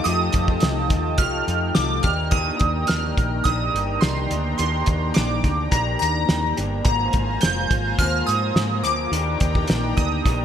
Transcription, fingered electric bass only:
0.06 0.28 F2 loud
0.34 0.57 F2 medium
0.62 0.91 C2 loud
0.91 1.18 D#2 loud
1.18 1.41 C2 medium
1.48 1.70 F2 medium
1.77 1.99 C2 medium
2.04 2.50 D#2 medium
2.61 2.83 D#2 medium
2.90 3.12 D#2 medium
3.18 3.40 A#1 medium
3.45 3.68 A#1 medium
3.74 3.97 G1 medium
4.03 4.25 C2 medium
4.31 4.53 D2 medium
4.59 4.82 D#2 loud
4.88 5.10 D#2 loud
5.17 5.39 A#1 medium
5.44 5.67 D2 medium
5.72 5.95 A#1 medium
6.02 6.24 D#2 medium
6.29 6.52 D#2 medium
6.58 6.81 G1 medium
6.85 7.08 G#1 loud
7.14 7.37 G#1 loud
7.43 7.66 F1 loud
7.71 7.94 G#1 medium
7.99 8.22 D#2 loud
8.28 8.51 G#2 medium
8.55 8.83 G#2 loud
8.83 9.06 D2 medium
9.12 9.35 D#2 loud
9.41 9.64 D#2 loud
9.69 9.92 A#1 medium
9.98 10.20 D2 medium
10.26 10.45 A#1 medium

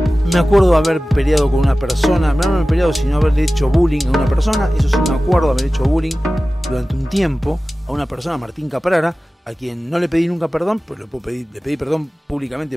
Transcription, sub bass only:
0.00 0.27 G#1 medium
0.32 0.80 G#1 loud
1.11 1.72 G#1 loud
1.90 2.64 G#1 medium
2.95 3.83 G#1 medium
4.00 4.48 G#1 medium
4.53 4.93 G#1 medium
4.93 5.03 G#1 medium
5.06 5.26 F#1 medium
5.32 5.93 G#1 medium
6.11 6.85 G#1 medium
7.16 8.04 G#1 medium
8.22 8.69 G#1 medium
8.74 9.22 G#1 medium

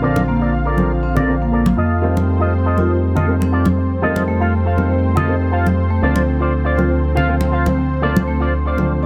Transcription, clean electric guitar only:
0.02 0.22 A4 loud
0.02 0.22 A#4 medium
0.02 0.22 D5 loud
0.40 0.52 A4 medium
0.40 0.53 A#4 medium
0.40 0.53 D5 medium
0.65 0.91 A4 medium
0.65 0.91 A#4 medium
0.65 0.91 D5 medium
1.15 1.34 A4 loud
1.15 1.34 A#4 medium
1.15 1.35 D5 loud
1.52 1.66 A4 medium
1.52 1.66 A#4 medium
1.52 1.67 D5 medium
1.77 2.27 F4 medium
1.77 2.28 A4 medium
1.77 2.28 D#5 medium
2.40 2.52 F4 medium
2.40 2.53 A4 medium
2.40 2.53 D#5 medium
2.65 2.91 F4 medium
2.65 2.91 A4 medium
2.65 2.91 D#5 medium
3.15 3.34 F4 loud
3.15 3.34 A4 medium
3.15 3.35 D#5 loud
3.52 3.66 F4 medium
3.52 3.66 A4 medium
3.52 3.66 D5 medium
3.77 muted clean electric guitar stroke soft
4.02 4.22 F4 loud
4.02 4.22 A4 medium
4.02 4.22 D#5 loud
4.40 4.52 F4 medium
4.40 4.53 A4 medium
4.40 4.53 F5 medium
4.65 4.91 F4 medium
4.65 4.91 A4 medium
4.65 4.92 F5 medium
5.15 5.34 F4 medium
5.15 5.34 A4 medium
5.15 5.35 D#5 loud
5.52 5.66 F4 medium
5.52 5.66 A4 medium
5.52 5.66 F5 medium
5.77 muted clean electric guitar stroke soft
6.02 6.22 F4 medium
6.02 6.22 C5 medium
6.02 6.22 D5 loud
6.40 6.52 F4 medium
6.40 6.53 C5 medium
6.40 6.53 D5 medium
6.64 6.90 F4 medium
6.64 6.91 C5 medium
6.64 6.91 D5 medium
7.15 7.34 F4 loud
7.15 7.34 C5 medium
7.15 7.35 F5 loud
7.52 7.66 F4 medium
7.52 7.66 C5 medium
7.52 7.66 F5 medium
7.77 muted clean electric guitar stroke soft
8.02 8.21 F4 loud
8.02 8.22 C5 medium
8.02 8.22 D5 loud
8.40 8.52 F4 medium
8.40 8.53 C5 medium
8.40 8.53 D5 medium
8.66 8.91 F4 medium
8.66 8.77 C5 medium
8.66 8.92 D5 medium
8.78 9.01 C5 medium

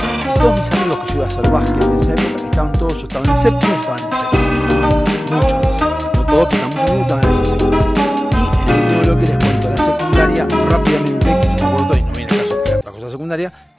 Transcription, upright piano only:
0.00 0.11 F4 medium
1.43 1.74 A#3 medium
1.43 1.74 B3 medium
1.43 1.74 D#4 medium
1.43 1.75 F4 medium
1.79 2.95 A#3 medium
1.79 2.95 B3 medium
1.79 2.95 D#4 medium
1.79 2.96 G4 medium
4.32 4.63 A#3 medium
4.32 4.63 D4 medium
4.32 4.63 D#4 medium
4.32 4.64 G4 medium
4.68 5.85 D#3 medium
4.68 5.84 A#3 medium
4.68 5.84 D4 medium
4.68 5.85 G4 medium
7.22 7.53 G#3 medium
7.22 7.53 B3 medium
7.22 7.53 D#4 medium
7.22 7.53 G4 medium
7.58 8.65 G#3 medium
7.58 8.68 B3 medium
7.58 8.68 D#4 medium
7.58 8.68 G4 medium
8.67 9.84 B2 medium
8.67 9.84 G#3 medium
8.67 9.85 D4 medium
8.67 9.85 F4 medium
10.12 10.42 F#3 medium
10.12 10.42 G#3 medium
10.12 10.42 C#4 medium
10.12 10.42 F4 medium
10.48 11.64 C#3 medium
10.48 10.56 F3 medium
10.48 11.63 G#3 medium
10.48 11.64 G#4 medium
10.54 11.66 F#3 medium
12.30 12.50 G#4 medium
12.51 12.65 C#5 medium
12.67 12.81 C5 medium

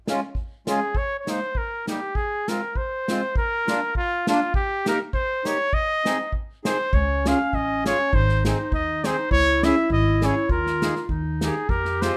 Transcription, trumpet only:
0.69 0.99 G#4 medium
0.97 1.19 C#5 medium
1.20 1.32 C#5 medium
1.30 1.59 C5 medium
1.57 1.88 A#4 medium
1.89 2.17 G4 medium
2.16 2.50 G#4 loud
2.49 2.78 A#4 medium
2.77 3.37 C5 loud
3.38 3.92 A#4 loud
3.97 4.26 F4 medium
4.29 4.53 F4 medium
4.55 4.85 G4 medium
4.88 5.00 A#4 medium
5.14 5.48 C5 medium
5.47 5.75 C#5 loud
5.74 6.33 D#5 loud
6.66 6.95 C5 medium
6.94 7.30 C#5 loud
7.28 7.56 F5 medium
7.55 7.86 D#5 loud
7.87 8.16 C#5 loud
8.15 8.45 C5 loud
8.46 8.71 C5 medium
8.74 9.07 D#5 medium
9.05 9.31 C5 medium
9.32 9.66 C#5 loud
9.64 9.91 E5 loud
9.93 10.27 D#5 medium
10.25 10.51 C#5 medium
10.52 11.07 A#4 medium
11.44 11.71 G#4 medium
11.69 12.03 A#4 loud
12.02 12.17 C5 medium

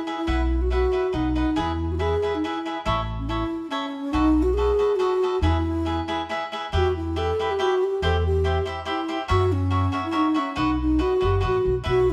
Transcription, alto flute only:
0.00 0.17 E4 medium
0.18 0.63 E4 medium
0.62 0.71 F#4 medium
0.72 1.16 F#4 medium
1.15 1.61 D#4 medium
1.60 1.93 E4 medium
1.92 1.98 E4 medium
1.92 1.96 F#4 medium
1.97 2.03 F#4 medium
2.01 2.36 G#4 medium
2.35 2.46 D#4 medium
2.45 2.77 E4 medium
3.19 3.30 C#4 medium
3.29 3.69 E4 medium
3.70 4.14 C#4 medium
4.12 4.44 D#4 loud
4.43 4.55 F#4 medium
4.54 4.97 G#4 medium
4.96 5.41 F#4 medium
5.41 6.25 E4 medium
6.76 6.95 F#4 medium
6.96 7.19 E4 medium
7.18 7.52 A4 medium
7.51 7.63 G4 medium
7.61 7.85 F#4 medium
7.84 8.03 G4 medium
8.04 8.24 A4 medium
8.27 8.65 G4 medium
8.89 9.18 E4 medium
9.30 9.54 F#4 medium
9.52 10.04 C#4 medium
10.05 10.17 E4 medium
10.16 10.40 D#4 medium
10.39 10.59 C#4 medium
10.58 10.80 D#4 medium
10.81 11.03 D#4 medium
11.01 11.27 F#4 medium
11.25 11.44 G4 medium
11.46 11.75 F#4 medium
11.89 12.11 F#4 medium
12.10 12.13 E4 medium

